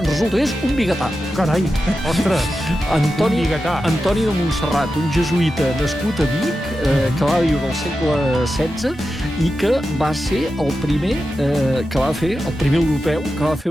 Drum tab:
CC |----------------|x---------------|----------------|----------------|
HH |o-o-o-o---------|--o-o-o-o-o-o-o-|o-o-o-o-o-o-o-o-|o-o-o-o-o-o-o-o-|
SD |----oo--oooooooo|----o-------o---|----o-------o---|----o-------o---|
T1 |----------------|----------------|----------------|----------------|
T2 |----------------|----------------|----------------|----------------|
FT |----------------|----------------|----------------|----------------|
BD |o-----o---------|o-----o---o-----|o-----o---o-----|o-----o---o-----|

CC |----------------|----------------|----------------|----------------|
HH |o-o-o-o---------|o-o-o-o-o-o-o-o-|o-o-o-o-o-o-o-o-|o-o-o-o-o-o-o-o-|
SD |----o---oo------|----o-------o---|----o-------o---|----o-------o---|
T1 |-----------o----|----------------|----------------|----------------|
T2 |------------o---|----------------|----------------|----------------|
FT |--------------oo|----------------|----------------|----------------|
BD |o-----o---------|o-----o-o-------|o-----o-o-------|o-----o-o-------|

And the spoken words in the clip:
resulta que és un biguetà. Carai, ostres, Antoni, un biguetà. Antoni de Montserrat, un jesuïta nascut a Vic, eh, uh -huh. que va viure al segle XVI i que va ser el primer eh, que va fer, el primer europeu que va fer